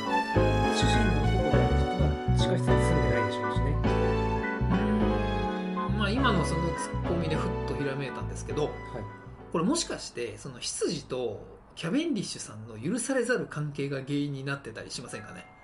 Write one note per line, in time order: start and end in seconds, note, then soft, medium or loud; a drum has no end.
0.00 0.13 A3 medium
0.00 0.14 C#4 medium
0.00 0.14 E4 medium
0.00 0.14 G4 medium
0.00 0.15 B4 medium
0.05 0.18 G3 medium
0.05 0.18 C#4 medium
0.05 0.19 F#4 medium
0.05 0.19 B4 medium
0.11 0.36 A5 medium
0.22 muted clean electric guitar stroke soft
0.34 0.62 G#1 loud
0.34 0.50 A3 medium
0.34 0.58 A3 medium
0.34 0.50 D#4 medium
0.34 0.58 D#4 medium
0.34 0.51 F#4 medium
0.34 0.59 F#4 medium
0.34 0.59 G#4 medium
0.34 0.50 C5 medium
0.34 0.59 C5 medium
0.34 1.20 G#5 medium
0.52 muted clean electric guitar stroke soft
0.64 1.50 A3 medium
0.64 1.50 D#4 medium
0.64 1.50 F#4 medium
0.64 1.51 G#4 medium
0.64 1.51 C5 medium
0.64 muted clean electric guitar stroke soft
0.80 0.93 A1 medium
0.80 0.91 A3 soft
0.80 0.90 D#4 soft
0.80 0.90 F#4 soft
0.80 0.89 D#5 medium
0.92 1.20 G#1 medium
0.92 1.08 A3 medium
0.92 1.08 D#4 medium
0.92 1.09 F#4 medium
0.92 1.09 C5 medium
1.22 1.39 A1 medium
1.22 2.37 F#5 medium
1.22 muted clean electric guitar stroke soft
1.39 1.49 A3 soft
1.39 1.49 D#4 soft
1.39 1.48 F#4 soft
1.39 1.48 C5 medium
1.51 1.68 B1 loud
1.51 1.79 A3 medium
1.51 2.46 B3 medium
1.51 2.46 D4 medium
1.51 1.80 D4 medium
1.51 2.46 F#4 medium
1.51 1.80 F#4 medium
1.51 2.47 A4 medium
1.51 1.80 C#5 medium
1.51 2.47 C#5 medium
1.70 1.81 C#2 medium
1.81 muted clean electric guitar stroke soft
1.97 2.10 D2 medium
1.97 muted clean electric guitar stroke soft
2.10 muted clean electric guitar stroke soft
2.10 muted fingered electric bass stroke soft
2.28 2.41 B1 medium
2.39 2.66 B2 loud
2.39 2.51 A3 medium
2.39 2.51 D4 soft
2.39 2.52 F#4 soft
2.39 2.52 C#5 medium
2.57 muted clean electric guitar stroke soft
2.67 3.09 B1 medium
2.67 2.83 A3 medium
2.67 3.53 B3 medium
2.67 2.83 D4 medium
2.67 3.54 D4 medium
2.67 2.83 F#4 medium
2.67 3.54 F#4 medium
2.67 3.54 A4 medium
2.67 2.84 B4 medium
2.67 3.55 B4 medium
2.67 3.55 D5 loud
2.67 3.55 B5 loud
2.96 muted clean electric guitar stroke soft
3.14 3.24 A3 soft
3.14 3.23 D4 soft
3.14 3.23 F#4 soft
3.14 3.23 B4 soft
3.28 muted clean electric guitar stroke soft
3.42 3.53 A3 medium
3.42 3.54 D4 medium
3.42 3.54 F#4 medium
3.42 3.54 B4 medium
3.54 3.82 A1 medium
3.54 muted clean electric guitar stroke soft
3.71 muted clean electric guitar stroke soft
3.84 4.37 A1 medium
3.84 4.49 A3 medium
3.84 4.49 C#4 medium
3.84 4.49 F#4 medium
3.84 4.50 G4 medium
3.84 4.70 A4 medium
3.84 4.50 B4 medium
3.84 4.70 A5 loud
3.84 muted clean electric guitar stroke soft
4.01 4.12 G3 medium
4.01 4.12 C#4 medium
4.01 4.13 F#4 medium
4.01 4.12 B4 medium
4.13 muted clean electric guitar stroke soft
4.31 muted clean electric guitar stroke soft
4.42 4.57 G3 medium
4.42 4.58 C#4 medium
4.42 4.58 F#4 medium
4.42 4.58 B4 medium
4.61 4.72 B1 medium
4.71 4.98 A1 medium
4.71 4.83 G3 medium
4.71 4.94 A3 medium
4.71 4.95 C#4 medium
4.71 4.84 C#4 medium
4.71 4.95 F#4 medium
4.71 4.84 F#4 medium
4.71 4.95 G4 medium
4.71 4.84 B4 medium
4.71 4.96 B4 medium
4.88 muted clean electric guitar stroke soft
5.00 5.42 G#1 medium
5.00 5.86 A3 medium
5.00 5.16 A3 medium
5.00 5.16 D#4 medium
5.00 5.86 D#4 medium
5.00 5.16 F#4 medium
5.00 5.87 F#4 medium
5.00 5.87 G#4 medium
5.00 5.10 B4 medium
5.00 5.17 C5 medium
5.00 5.87 G#5 loud
5.10 5.91 C5 loud
5.30 muted clean electric guitar stroke soft
5.47 5.57 A3 soft
5.47 5.56 D#4 soft
5.47 5.56 F#4 soft
5.47 5.56 C5 medium
5.60 muted clean electric guitar stroke soft
5.77 5.87 A3 medium
5.77 5.87 D#4 medium
5.77 5.88 F#4 medium
5.77 5.87 C5 medium
5.89 6.14 C2 medium
6.05 muted clean electric guitar stroke soft
6.16 6.70 C#2 loud
6.16 6.81 B3 medium
6.16 6.82 C#4 medium
6.16 6.82 E4 medium
6.16 6.82 G#4 medium
6.16 6.99 B4 loud
6.16 6.83 C#5 medium
6.16 6.99 B5 loud
6.16 muted clean electric guitar stroke soft
6.33 6.46 G#3 medium
6.33 6.46 C#4 medium
6.33 6.45 E4 medium
6.33 6.45 B4 medium
6.63 muted clean electric guitar stroke soft
6.75 6.97 G#3 medium
6.75 6.93 C#4 medium
6.75 6.92 E4 medium
6.75 6.92 B4 medium
6.93 7.07 B1 medium
6.93 muted clean electric guitar stroke soft
7.04 7.31 F#1 medium
7.04 7.17 G#3 medium
7.04 7.27 B3 medium
7.04 7.27 C#4 medium
7.04 7.17 C#4 medium
7.04 7.13 D4 medium
7.04 7.28 E4 medium
7.04 7.17 E4 soft
7.04 7.28 G#4 medium
7.04 7.17 B4 medium
7.04 7.28 C#5 medium
7.04 7.13 D5 medium
7.12 7.21 E4 medium
7.12 7.22 E5 medium
7.20 7.27 F#4 medium
7.20 7.27 F#5 medium
7.20 muted clean electric guitar stroke soft
7.25 7.33 G#4 medium
7.25 7.33 G#5 medium
7.31 7.75 B1 loud
7.31 8.18 A3 medium
7.31 7.49 A3 medium
7.31 8.19 B3 medium
7.31 8.19 D4 medium
7.31 7.49 D4 medium
7.31 8.20 F#4 medium
7.31 8.18 A4 medium
7.31 8.18 A5 loud
7.35 7.50 F#4 medium
7.35 8.20 B4 medium
7.35 7.50 B4 medium
7.62 muted clean electric guitar stroke soft
7.79 7.89 A3 soft
7.79 7.89 D4 medium
7.79 7.88 F#4 medium
7.79 7.88 B4 medium
7.90 muted clean electric guitar stroke soft
8.08 8.20 A3 medium
8.08 8.20 D4 medium
8.08 8.20 F#4 medium
8.08 8.19 B4 medium
8.21 8.47 A1 medium
8.37 muted clean electric guitar stroke soft
8.49 9.02 A1 medium
8.49 9.15 G3 medium
8.49 9.15 B3 medium
8.49 9.15 C#4 medium
8.49 9.16 F#4 medium
8.49 9.16 A4 medium
8.49 9.36 B4 medium
8.49 9.36 B5 loud
8.49 muted clean electric guitar stroke soft
8.67 8.78 G3 medium
8.67 8.79 C#4 medium
8.67 8.78 F#4 medium
8.67 8.78 B4 medium
8.79 muted clean electric guitar stroke soft
8.97 muted clean electric guitar stroke soft
9.08 9.23 G3 medium
9.08 9.24 C#4 medium
9.08 9.24 F#4 medium
9.08 9.24 B4 medium
9.26 9.37 B1 medium
9.38 9.64 A1 medium
9.38 9.60 G3 medium
9.38 9.50 G3 soft
9.38 9.61 B3 medium
9.38 9.61 C#4 medium
9.38 9.50 C#4 soft
9.38 9.61 F#4 medium
9.38 9.51 F#4 medium
9.38 9.62 A4 medium
9.38 9.51 B4 medium
9.55 muted clean electric guitar stroke soft
9.67 10.08 G#1 loud
9.67 10.52 G#3 medium
9.67 9.82 A3 medium
9.67 10.52 C4 medium
9.67 9.83 D#4 medium
9.67 10.53 D#4 medium
9.67 9.83 F#4 medium
9.67 10.53 F#4 medium
9.67 10.53 A4 medium
9.67 9.83 C5 medium
9.67 10.53 A5 medium
9.97 muted clean electric guitar stroke soft
10.13 10.23 A3 medium
10.13 10.22 D#4 medium
10.13 10.22 F#4 medium
10.13 10.22 C5 medium
10.27 muted clean electric guitar stroke soft
10.43 10.54 A3 medium
10.43 10.54 D#4 medium
10.43 10.54 F#4 medium
10.43 10.53 C5 medium
10.55 10.80 C2 medium
10.55 muted clean electric guitar stroke soft
10.73 muted clean electric guitar stroke soft
10.82 11.36 C#2 medium
10.82 11.47 G#3 medium
10.82 11.48 B3 medium
10.82 11.48 C#4 medium
10.82 11.49 E4 medium
10.82 11.69 G#4 medium
10.82 11.49 B4 medium
10.82 11.69 G#5 loud
10.82 muted clean electric guitar stroke soft
11.01 11.13 B3 medium
11.01 11.12 E4 medium
11.01 11.12 G#4 medium
11.01 11.12 C#5 medium
11.31 muted clean electric guitar stroke soft
11.43 11.57 B3 medium
11.43 11.58 E4 medium
11.43 11.58 G#4 medium
11.43 11.58 C#5 medium
11.59 11.70 B1 medium
11.71 11.97 G#1 medium
11.71 11.94 G#3 medium
11.71 11.94 B3 medium
11.71 11.83 B3 medium
11.71 11.95 C#4 medium
11.71 11.84 E4 soft
11.71 11.95 E4 medium
11.71 11.84 G#4 soft
11.71 11.95 B4 medium
11.71 11.84 C#5 medium
11.89 muted clean electric guitar stroke soft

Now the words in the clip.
あ、ん。女主人のいとこである人は地下室に住んでないでしょうしね。うーん、まあ今のそのツッコミでふっとひらめいたんですけど、はい。これもしかして、その羊とキャベンディッシュさんの許されざる関係が原因になってたりしませんかね？